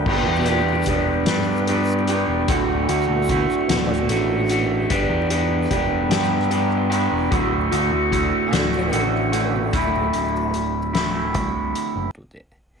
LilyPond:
<<
  \new Staff \with { instrumentName = "Clean electric guitar" } { \time 6/8 \key d \major \tempo 4. = 50 <g b d' g'>8 <g b d' g'>8 <g b d' g'>8 <g b d' g'>8 <g b d' g'>8 <g b d' g'>8 | <a, d a fis'>8 <a, d a fis'>8 <a, d a fis'>8 <a, d a fis'>8 <a, d a fis'>8 <a, d a fis'>8 | <g b d' g'>8 <g b d' g'>8 <g b d' g'>8 <g b d' g'>8 <g b d' g'>8 <g b d' g'>8 | <a, d a fis'>8 <a, d a fis'>8 <a, d a fis'>8 <a, d a fis'>8 <a, d a fis'>8 <a, d a fis'>8 |
<d, a, d a e'>4. <d, a, d a e'>4. | }
  \new Staff \with { instrumentName = "Picked electric bass" } { \clef bass \time 6/8 \key d \major g,,16 e,8. e,,8 g,4~ g,16 e,,16 | d,,8 d,16 d,8 r16 d,,8 a,,4 | g,,16 e,8. e,,8 g,4~ g,16 e,,16 | d,,8 d,16 d,8 r16 d,,8 a,,4 |
d,,8 d,,4. c,8 r16 fis,,16 | }
  \new DrumStaff \with { instrumentName = "Drums" } \drummode { \time 6/8 <cymc bd>8 hh8 <hh bd>8 <hh sn>8 hh8 hh8 | <hh bd>8 hh8 <hh bd>8 <hh sn>8 hh8 hh8 | <hh bd>8 hh8 <hh bd>8 <hh sn>8 hh8 hh8 | <hh bd>8 hh8 <hh bd>8 <hh sn>8 hh8 hh8 |
<hh bd>8 hh8 hh8 <hh sn>8 <hh bd>8 hh8 | }
>>